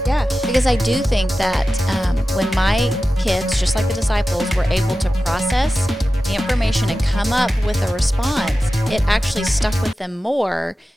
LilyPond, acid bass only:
\new Staff \with { instrumentName = "Acid bass" } { \clef bass \time 4/4 \key fis \minor \tempo 4 = 121 fis,16 fis,16 fis,16 fis16 fis,16 gis,16 a,16 a16 fis,16 fis16 fis,16 fis16 fis,16 fis,16 fis,16 fis,16 | fis,16 fis,16 fis,16 fis16 fis,16 gis,16 a,16 a16 fis,16 fis16 fis,16 fis16 fis,16 fis,16 fis,16 fis,16 | fis,16 fis,16 fis,16 fis16 fis,16 gis,16 a,16 a16 fis,16 fis16 fis,16 fis16 fis,16 fis,16 fis,16 fis,16 | fis,16 fis,16 fis,16 fis16 fis,16 gis,16 a,16 a16 fis,16 fis16 fis,16 fis16 fis,16 fis,16 fis,16 fis,16 |
fis,16 fis,16 fis,16 fis16 fis,16 gis,16 a,16 a16 fis,16 fis16 fis,16 fis16 fis,16 fis,16 fis,16 fis,16 | }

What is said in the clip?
Yeah. Because I do think that um, when my kids, just like the disciples, were able to process the information and come up with a response, it actually stuck with them more